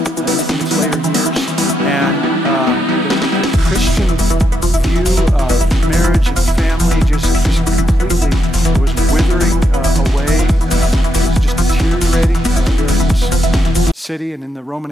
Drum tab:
CC |----------------|----------------|x---------------|----------------|
RD |----------------|----------------|----------------|----------------|
HH |xxooxxoxxxoxxxox|----------------|xxoo-xoxxxoxxxox|xxoxxxoxxxoxxxox|
SH |xx-xxx-xxx-xxx-x|----------------|xxxxxxxxxxxxx-xx|xxxxxxxxxxxxx-xx|
SD |----o-------o---|------------oo-o|---oo-------o-oo|-o--o-------oo-o|
BD |o---o---o---o---|----------------|o---o---o---o---|o---o---o---o---|

CC |----------------|----------------|----------------|----------------|
RD |----------------|----------------|x-x-x-x-x-x-x-x-|x-x-x-x-x-x-x-x-|
HH |xxoo-xoxxxoxxxox|xxoo-xoxxxoxxxox|xxoo-xoxxxoxxxox|xxoxxxoxxxoxxxox|
SH |xxxxxxxxxxxxx-xx|xxxxxxxxxxxxx-xx|xxxxxxxxxxxxx-xx|xxxxxxxxxxxxx-xx|
SD |---oo-------o-oo|-o--o-------oo-o|---oo-------o-oo|-o--o-------oo-o|
BD |o---o---o---o---|o---o---o---o---|o---o---o---o---|o---o---o---o---|